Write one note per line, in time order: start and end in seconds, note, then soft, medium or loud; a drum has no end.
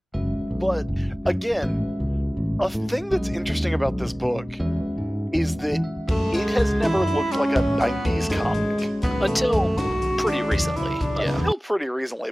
0.14 0.33 F#1 medium
0.14 1.60 G#3 medium
0.14 1.60 C#4 soft
0.14 1.60 F#4 soft
0.14 1.60 B4 soft
0.14 1.60 E5 medium
0.39 muted fingered electric bass stroke soft
0.51 0.80 B1 medium
0.88 1.08 F#1 medium
1.13 muted fingered electric bass stroke soft
1.25 1.35 F#2 medium
1.51 muted fingered electric bass stroke soft
1.62 1.82 A1 medium
1.62 3.08 G#3 medium
1.62 3.08 C#4 medium
1.62 3.08 F#4 soft
1.62 3.08 B4 medium
1.62 3.08 E5 medium
1.88 muted fingered electric bass stroke soft
2.00 2.29 C#2 medium
2.37 2.56 A1 medium
2.62 muted fingered electric bass stroke soft
2.74 2.84 A2 medium
2.99 muted fingered electric bass stroke soft
3.11 3.30 B1 medium
3.11 4.57 G#3 medium
3.11 4.57 C#4 medium
3.11 4.57 F#4 medium
3.11 4.57 B4 medium
3.11 4.57 D#5 medium
3.36 muted fingered electric bass stroke soft
3.48 3.77 D#2 medium
3.85 4.05 B1 medium
4.11 muted fingered electric bass stroke soft
4.23 4.33 B2 medium
4.48 muted fingered electric bass stroke soft
4.60 4.79 E2 medium
4.60 6.05 G#3 medium
4.60 6.05 C#4 medium
4.60 6.05 F#4 medium
4.60 6.05 B4 medium
4.60 5.83 E5 medium
4.85 muted fingered electric bass stroke soft
4.98 5.26 G#2 medium
5.35 5.53 E2 medium
5.59 5.82 F#5 medium
5.59 muted fingered electric bass stroke soft
5.72 5.81 E3 medium
5.84 6.07 E5 medium
5.96 muted fingered electric bass stroke soft
6.08 6.27 F#2 medium
6.08 6.28 G#3 medium
6.08 6.36 A3 medium
6.08 6.28 C#4 medium
6.08 6.28 F#4 medium
6.08 6.28 B4 medium
6.08 6.27 E5 medium
6.08 kick medium
6.08 crash medium
6.33 6.48 G#3 medium
6.33 6.83 G#3 medium
6.33 6.48 C#4 soft
6.33 6.48 F#4 soft
6.33 6.48 B4 soft
6.33 6.48 F#5 medium
6.33 closed hi-hat soft
6.57 6.77 C#2 medium
6.57 6.88 G#3 soft
6.57 6.88 C#4 soft
6.57 6.88 F#4 soft
6.57 6.88 B4 soft
6.57 6.88 F#5 medium
6.57 kick medium
6.57 closed hi-hat soft
6.83 6.92 E3 medium
6.83 7.33 E4 medium
6.83 snare medium
6.83 closed hi-hat medium
6.95 7.14 F#2 medium
7.07 7.22 G#3 medium
7.07 7.22 C#4 soft
7.07 7.22 F#4 soft
7.07 7.22 B4 soft
7.07 7.22 E5 medium
7.07 closed hi-hat soft
7.31 7.55 G#3 medium
7.31 7.54 C#4 medium
7.31 7.83 C#4 medium
7.31 7.54 F#4 medium
7.31 7.54 B4 soft
7.31 7.54 E5 medium
7.31 closed hi-hat soft
7.55 7.75 A1 medium
7.55 7.76 G#3 medium
7.55 7.75 C#4 medium
7.55 7.76 F#4 medium
7.55 7.75 B4 medium
7.55 7.76 E5 medium
7.55 kick medium
7.55 closed hi-hat medium
7.80 7.96 G#3 medium
7.80 8.07 B3 medium
7.80 7.96 C#4 medium
7.80 7.96 F#4 soft
7.80 7.96 B4 soft
7.80 7.96 C#5 medium
7.80 closed hi-hat soft
8.05 8.24 E2 medium
8.05 8.36 G#3 medium
8.05 8.32 A3 medium
8.05 8.36 C#4 soft
8.05 8.36 F#4 soft
8.05 8.36 B4 soft
8.05 8.36 C#5 medium
8.05 kick medium
8.05 closed hi-hat soft
8.30 8.40 F#2 medium
8.30 8.86 G#3 medium
8.30 snare medium
8.30 closed hi-hat medium
8.42 8.61 A1 medium
8.54 8.69 G#3 medium
8.54 8.69 C#4 soft
8.54 8.69 F#4 soft
8.54 8.70 B4 soft
8.54 8.69 C#5 medium
8.54 closed hi-hat soft
8.78 9.02 G#3 medium
8.78 9.02 C#4 medium
8.78 9.02 F#4 soft
8.78 9.02 B4 medium
8.78 9.03 C#5 medium
8.78 closed hi-hat soft
9.03 9.23 B1 medium
9.03 9.23 D#3 medium
9.03 9.24 G#3 medium
9.03 9.30 B3 medium
9.03 9.23 C#4 medium
9.03 9.23 F#4 medium
9.03 9.23 B4 medium
9.03 kick medium
9.03 closed hi-hat medium
9.28 9.44 D#3 medium
9.28 9.44 G#3 soft
9.28 9.79 A3 medium
9.28 9.43 C#4 soft
9.28 9.43 F#4 medium
9.28 9.44 A4 medium
9.28 closed hi-hat medium
9.53 9.72 F#2 medium
9.53 9.84 D#3 medium
9.53 9.84 G#3 soft
9.53 9.84 C#4 soft
9.53 9.84 F#4 soft
9.53 9.84 B4 medium
9.53 kick medium
9.53 closed hi-hat medium
9.77 9.87 G#2 medium
9.77 10.29 F#4 medium
9.77 snare medium
9.77 closed hi-hat medium
9.89 10.09 B1 medium
10.02 10.18 D#3 medium
10.02 10.18 G#3 soft
10.02 10.18 C#4 soft
10.02 10.18 F#4 soft
10.02 10.18 G#4 medium
10.02 closed hi-hat soft
10.26 10.51 D#3 medium
10.26 10.51 G#3 medium
10.26 10.52 C#4 medium
10.26 10.78 D4 medium
10.26 10.52 F#4 soft
10.26 10.52 B4 medium
10.26 closed hi-hat medium
10.52 10.71 E2 medium
10.52 10.72 C#3 medium
10.52 10.72 F#3 medium
10.52 10.72 B3 medium
10.52 10.72 E4 medium
10.52 10.72 G#4 medium
10.52 kick medium
10.52 closed hi-hat medium
10.76 10.92 C#3 medium
10.76 10.92 F#3 medium
10.76 10.92 B3 medium
10.76 11.03 E4 medium
10.76 10.92 E4 medium
10.76 10.92 F#4 medium
10.76 closed hi-hat soft
11.01 11.20 B1 medium
11.01 11.32 C#3 medium
11.01 11.32 F#3 soft
11.01 11.32 B3 soft
11.01 11.28 D4 medium
11.01 11.32 E4 soft
11.01 11.32 G#4 medium
11.01 kick medium
11.01 closed hi-hat soft
11.25 11.35 C#3 medium
11.25 11.52 B3 medium
11.25 snare soft
11.38 11.52 E2 medium
11.38 high tom soft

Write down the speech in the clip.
but again, a thing that's interesting about this book is that it has never looked like a '90s comic Until pretty recently. Yeah. until pretty recently.